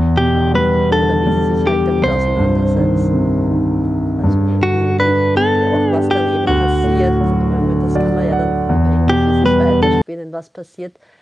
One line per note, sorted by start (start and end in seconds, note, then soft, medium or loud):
0.00 1.97 E2 medium
0.16 1.60 B2 soft
0.16 0.51 G4 medium
0.54 1.25 G3 soft
0.54 0.92 B4 medium
0.90 1.98 D3 soft
0.90 1.68 A4 medium
1.27 1.99 G3 soft
1.67 2.04 G4 medium
2.02 4.20 C2 medium
2.02 3.84 C5 medium
2.38 3.82 G2 soft
2.75 3.49 D#3 soft
3.13 4.21 C3 soft
3.50 4.22 D#3 soft
4.24 6.42 G2 medium
4.61 6.05 D3 soft
4.61 4.96 F#4 medium
4.99 5.71 D4 soft
4.99 5.37 B4 medium
5.35 6.43 B3 soft
5.35 5.93 A4 medium
5.73 6.44 D4 soft
5.93 6.11 G4 medium
6.11 6.47 G4 medium
6.47 8.65 D2 medium
6.47 8.28 F#4 medium
6.84 8.28 A2 soft
7.20 7.94 F#3 soft
7.59 8.66 D3 soft
7.95 8.67 F#3 soft
7.95 8.30 D5 medium
8.32 8.67 F#5 medium
8.69 10.02 E2 medium
9.07 10.02 B2 soft
9.07 9.45 G4 medium
9.44 10.02 G3 soft
9.44 9.82 B4 medium
9.81 10.02 D3 soft
9.81 10.02 A4 medium